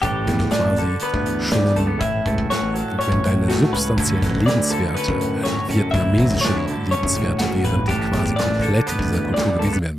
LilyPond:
<<
  \new Staff \with { instrumentName = "Clean electric guitar" } { \time 4/4 \key d \major \tempo 4 = 122 g'4 d''8 a'8 b'4 d''8 a'8 | e''4 cis''8 a'8 cis''4 fis'8 b'8 | a'4 d''8 a'8 b'4 cis''8 a'8 | e''4 cis''8 a'8 cis''4 fis'8 b'8 |
g'4 d''8 a'8 b'4 d''8 a'8 | }
  \new Staff \with { instrumentName = "Clean electric guitar" } { \clef bass \time 4/4 \key d \major << { d'8 g8 d'4 b4 g8 a16 b16 | e'8 a8 fis'4 cis'4 a8 cis'8 | <d fis cis' e'>8 fis8 e'4 cis'4 fis8 cis'8 | e'8 fis8 d'16 e'8. cis'2 |
d'8 g8 d'4 b4 g8 a16 b16 | } \\ { a,4. d4 e,4. | a,4. fis4 a,4. | d,4. d4 a,4. | d,4. d4 a,8 fis,8 g,8 |
a,4. d4 e,4. | } >> }
  \new Staff \with { instrumentName = "Fingered electric bass" } { \clef bass \time 4/4 \key d \major a,,8 e,8 r16 a,,8 r8 d,4~ d,16 cis,8 | a,,8 cis,8 r16 a,,8 r8 a,,4~ a,,16 cis,8 | d,8 a,,8 r16 d,8 r8 fis,4~ fis,16 fis,8 | d,8 a,,8 r16 d,8 r8 fis,16 e,,8 fis,,8 a,,8 |
a,,8 e,8 r16 a,,8 r8 d,4~ d,16 cis,8 | }
  \new DrumStaff \with { instrumentName = "Drums" } \drummode { \time 4/4 <hh bd>8 <hh bd sn>16 <bd sn>16 <hh sn>8 hh8 hh16 bd16 hh8 <hh sn>16 sn16 hh8 | <hh bd>8 <hh bd>16 bd16 <hh sn>8 hh8 hh16 bd16 hh8 <hh sn>16 sn16 hh8 | <hh bd>8 <hh bd sn>16 bd16 <hh sn>8 hh8 hh16 bd16 hh8 <hh sn>8 hh8 | <hh bd>8 <hh bd>16 <bd sn>16 <hh sn>8 hh8 hh16 bd16 hh8 <hh sn>8 hh8 |
<hh bd>8 <hh bd sn>16 bd16 <hh sn>16 sn16 hh8 hh16 bd16 hh8 <hh sn>8 hh8 | }
>>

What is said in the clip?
wenn du quasi schon, wenn deine substanziellen Lebenswerte, vietnamesische Lebenswerte wären, die quasi komplett in dieser Kultur gewesen wären,